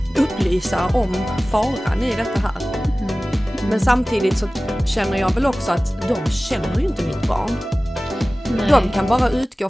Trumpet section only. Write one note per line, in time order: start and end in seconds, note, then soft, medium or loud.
0.16 0.29 A4 medium
0.89 1.02 G4 medium
1.87 2.36 E4 loud
3.09 3.78 E4 loud
4.07 4.20 A4 medium
4.31 4.39 E4 medium
4.45 4.51 E4 medium
6.02 6.10 A4 medium
6.15 6.22 A4 medium
7.96 8.10 A4 medium
8.70 8.83 G4 medium